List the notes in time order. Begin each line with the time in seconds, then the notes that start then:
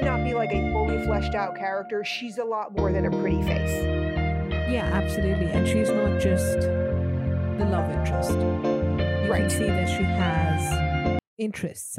0.02 D2 D3 A3 D4 F4 D5 F5
0.53 D2 A3 D4 F4 D5
0.71 D2
0.87 A3 D4 F4 F5
1.05 D2
2.77 D#2 D#3 G3 D#4 F4 A#4
3.12 G3 D#4 F4 A#4
3.29 D#2
3.47 D#2 D#5
3.81 D#2
4.16 D#2 F5
4.51 D#2 D#5
4.85 D#2
5.20 D#2
5.53 F2 C3 A3 C4 F4 C5
5.88 A3 C4 F4 D5
6.05 F2
6.23 F2
6.57 F2
6.92 F2
7.26 F2
7.61 F2 D#5 A5
7.78 D5 G5
7.95 D#2
8.12 C5 F5
8.29 F2 D3 A3 C4 D4 F4 C5
8.64 A3 D4 F4 C5
8.81 F2
8.98 F2 D5
9.33 F2
9.67 F2 F5
10.02 F2
10.20 G5
10.37 F2
10.71 D#2 F5
11.05 F2 A3 D4 F4 C5